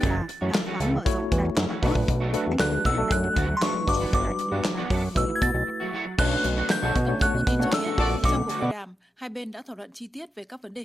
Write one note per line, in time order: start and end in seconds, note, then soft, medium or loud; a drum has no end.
0.00 0.22 F#1 loud
0.00 0.23 E3 medium
0.00 0.16 A3 medium
0.00 0.15 C#4 loud
0.00 1.79 A6 loud
0.00 kick loud
0.00 closed hi-hat medium
0.04 0.14 F#4 medium
0.16 muted clean electric guitar stroke soft
0.28 muted clean electric guitar stroke soft
0.28 closed hi-hat medium
0.41 0.51 F#2 medium
0.41 0.53 E3 medium
0.41 0.54 A3 soft
0.41 0.54 C#4 medium
0.41 0.54 F#4 medium
0.54 snare loud
0.54 clap medium
0.54 closed hi-hat medium
0.67 0.79 E3 medium
0.67 0.79 A3 medium
0.67 0.80 C#4 medium
0.67 0.81 F#4 medium
0.80 0.98 C#2 loud
0.80 0.97 E3 medium
0.80 0.93 A3 medium
0.80 0.93 C#4 medium
0.80 0.93 A4 medium
0.80 closed hi-hat medium
0.93 muted clean electric guitar stroke soft
1.05 1.75 A3 medium
1.05 1.75 E4 medium
1.05 1.75 F#4 medium
1.05 1.76 C#5 medium
1.05 muted clean electric guitar stroke soft
1.05 kick loud
1.05 closed hi-hat medium
1.19 muted clean electric guitar stroke soft
1.32 1.50 E2 medium
1.32 kick loud
1.32 closed hi-hat medium
1.44 muted clean electric guitar stroke soft
1.57 1.66 F#2 loud
1.57 muted clean electric guitar stroke soft
1.57 snare loud
1.57 clap loud
1.57 closed hi-hat medium
1.69 1.82 E3 medium
1.69 1.82 A3 medium
1.69 1.83 C#4 medium
1.69 1.83 F#4 medium
1.82 1.92 B1 medium
1.82 2.03 F#3 medium
1.82 2.23 A3 medium
1.82 1.95 A3 loud
1.82 2.24 D4 medium
1.82 1.95 D4 medium
1.82 2.24 F#4 medium
1.82 1.94 F#4 medium
1.82 2.24 B4 loud
1.82 kick medium
1.82 open hi-hat medium
1.95 2.05 A#1 medium
1.95 muted clean electric guitar stroke soft
1.95 kick medium
2.08 2.36 B1 loud
2.08 muted clean electric guitar stroke soft
2.08 kick loud
2.08 closed hi-hat medium
2.20 2.32 F#3 medium
2.20 2.33 A3 medium
2.20 2.33 D4 medium
2.20 2.34 F#4 medium
2.33 2.50 F#3 medium
2.33 2.51 A3 medium
2.33 2.46 A3 medium
2.33 2.51 D4 medium
2.33 2.45 D4 medium
2.33 2.51 F#4 medium
2.33 2.45 F#4 medium
2.33 2.51 B4 loud
2.33 closed hi-hat medium
2.46 2.56 E2 medium
2.46 muted clean electric guitar stroke soft
2.59 2.78 D2 loud
2.59 2.85 A3 medium
2.59 2.86 D4 medium
2.59 2.86 F#4 medium
2.59 2.86 B4 medium
2.59 2.86 F#6 loud
2.59 snare loud
2.59 clap medium
2.59 closed hi-hat medium
2.72 muted clean electric guitar stroke soft
2.84 3.04 B1 loud
2.84 3.05 F#3 medium
2.84 2.98 A3 medium
2.84 2.97 D4 medium
2.84 2.96 F#4 medium
2.84 3.12 E6 loud
2.84 kick medium
2.84 closed hi-hat medium
2.97 3.41 A3 medium
2.97 3.41 D4 medium
2.97 3.42 F#4 medium
2.97 3.42 A4 loud
2.97 muted clean electric guitar stroke soft
3.10 3.29 F#2 loud
3.10 3.53 F#6 loud
3.10 muted clean electric guitar stroke soft
3.10 kick loud
3.10 closed hi-hat medium
3.23 muted clean electric guitar stroke soft
3.36 3.55 D2 medium
3.36 3.57 F#3 medium
3.36 3.49 A3 medium
3.36 3.48 D4 loud
3.36 3.48 F#4 loud
3.36 kick medium
3.36 closed hi-hat medium
3.49 muted clean electric guitar stroke soft
3.57 3.63 C6 medium
3.61 3.82 F#3 medium
3.61 3.88 A3 medium
3.61 3.75 A3 medium
3.61 3.86 D4 medium
3.61 3.74 D4 medium
3.61 3.86 F#4 medium
3.61 3.74 A4 medium
3.61 3.86 B4 medium
3.61 3.87 C#6 medium
3.61 snare loud
3.61 clap medium
3.61 closed hi-hat medium
3.74 muted clean electric guitar stroke soft
3.87 4.06 G1 medium
3.87 4.69 G3 medium
3.87 4.69 D4 medium
3.87 4.70 F#4 medium
3.87 4.70 B4 medium
3.87 4.00 D6 medium
3.87 muted clean electric guitar stroke soft
3.87 kick medium
3.87 open hi-hat medium
4.00 4.12 F#3 soft
4.00 4.12 B3 medium
4.00 4.13 D4 medium
4.00 4.14 F#4 medium
4.13 4.32 G1 loud
4.13 4.34 F#3 medium
4.13 4.26 B3 medium
4.13 4.25 D4 medium
4.13 4.25 F#4 medium
4.13 5.20 D6 loud
4.13 kick loud
4.13 closed hi-hat medium
4.26 muted clean electric guitar stroke soft
4.39 muted clean electric guitar stroke soft
4.39 closed hi-hat medium
4.51 4.61 G2 medium
4.51 4.63 F#3 soft
4.51 4.64 B3 medium
4.51 4.64 D4 medium
4.51 4.65 F#4 medium
4.65 muted clean electric guitar stroke soft
4.65 snare loud
4.65 clap medium
4.65 closed hi-hat medium
4.77 4.89 F#3 medium
4.77 4.90 B3 medium
4.77 4.90 D4 medium
4.77 4.91 F#4 medium
4.90 5.09 F#2 medium
4.90 5.07 F#3 medium
4.90 5.03 B3 medium
4.90 5.03 D4 medium
4.90 5.03 A4 medium
4.90 kick medium
4.90 open hi-hat medium
5.03 muted clean electric guitar stroke medium
5.15 5.25 B1 loud
5.15 5.85 A3 medium
5.15 5.85 E4 medium
5.15 5.86 F#4 medium
5.15 5.86 B4 medium
5.15 5.90 E6 medium
5.15 muted clean electric guitar stroke soft
5.15 kick loud
5.15 closed hi-hat medium
5.29 muted clean electric guitar stroke soft
5.36 5.42 G#6 medium
5.42 5.51 B2 loud
5.42 6.21 A6 loud
5.42 kick loud
5.42 closed hi-hat medium
5.54 5.64 B1 medium
5.54 muted clean electric guitar stroke soft
5.67 muted clean electric guitar stroke soft
5.80 5.92 F#3 medium
5.80 5.92 A3 medium
5.80 5.93 E4 medium
5.80 5.94 F#4 medium
5.93 6.13 F#3 medium
5.93 6.06 A3 medium
5.93 6.05 E4 medium
5.93 6.05 F#4 loud
6.06 muted clean electric guitar stroke soft
6.18 6.37 B1 loud
6.18 8.71 D3 medium
6.18 6.79 A3 medium
6.18 8.71 A3 medium
6.18 6.42 A3 medium
6.18 8.71 B3 medium
6.18 6.79 C#4 medium
6.18 6.80 D4 medium
6.18 6.43 D4 medium
6.18 8.71 F#4 medium
6.18 6.43 F#4 medium
6.18 6.80 B4 medium
6.18 6.43 C#5 medium
6.18 6.72 F#6 loud
6.18 kick loud
6.18 crash loud
6.44 6.63 B1 loud
6.44 muted clean electric guitar stroke soft
6.44 closed hi-hat medium
6.57 6.69 A3 medium
6.57 6.69 D4 medium
6.57 6.70 F#4 medium
6.57 6.70 C#5 medium
6.70 7.23 G6 loud
6.70 muted clean electric guitar stroke soft
6.70 snare loud
6.70 clap medium
6.70 closed hi-hat medium
6.82 6.92 B1 loud
6.82 6.94 A3 medium
6.82 6.95 D4 medium
6.82 6.94 F#4 medium
6.82 6.95 F#4 medium
6.82 6.94 A4 medium
6.82 6.96 C#5 medium
6.82 6.94 C#5 medium
6.96 7.14 B2 loud
6.96 muted clean electric guitar stroke soft
6.96 kick medium
6.96 closed hi-hat medium
7.08 7.43 A3 medium
7.08 7.43 C#4 medium
7.08 7.43 D4 medium
7.08 7.43 C#5 medium
7.08 muted clean electric guitar stroke medium
7.21 7.32 F#4 medium
7.21 7.32 A4 medium
7.21 7.32 C#5 medium
7.21 7.69 F#6 medium
7.21 muted clean electric guitar stroke soft
7.21 kick loud
7.21 closed hi-hat medium
7.34 7.43 B1 medium
7.34 muted clean electric guitar stroke soft
7.47 7.65 B2 loud
7.47 kick loud
7.47 closed hi-hat medium
7.59 7.68 A3 medium
7.59 7.68 C#4 medium
7.59 7.69 D4 medium
7.59 7.71 F#4 medium
7.59 7.71 A4 medium
7.59 7.69 B4 medium
7.59 7.71 C#5 medium
7.59 muted clean electric guitar stroke soft
7.72 8.42 A3 medium
7.72 8.42 C#4 medium
7.72 8.42 D4 medium
7.72 8.42 A4 medium
7.72 8.26 E6 loud
7.72 muted clean electric guitar stroke soft
7.72 snare loud
7.72 clap medium
7.72 closed hi-hat medium
7.84 7.96 A3 medium
7.84 7.97 D4 medium
7.84 7.97 F#4 medium
7.84 7.99 C#5 loud
7.97 8.16 A#1 medium
7.97 8.14 A3 medium
7.97 8.11 D4 medium
7.97 8.14 F#4 loud
7.97 8.10 F#4 medium
7.97 8.14 A4 loud
7.97 8.14 D5 loud
7.97 8.10 D5 medium
7.97 kick medium
7.97 open hi-hat medium
8.10 muted clean electric guitar stroke soft
8.23 8.42 B1 loud
8.23 8.44 A3 medium
8.23 8.36 D4 medium
8.23 8.35 F#4 medium
8.23 8.34 C#5 medium
8.23 8.71 D6 medium
8.23 kick loud
8.23 closed hi-hat medium
8.35 muted clean electric guitar stroke soft
8.48 8.62 A3 medium
8.48 8.61 D4 medium
8.48 8.60 F#4 medium
8.48 8.61 C#5 medium
8.48 closed hi-hat medium
8.61 8.71 B2 loud
8.61 8.71 A3 soft
8.61 8.71 D4 soft
8.61 8.71 F#4 medium
8.61 8.71 D5 medium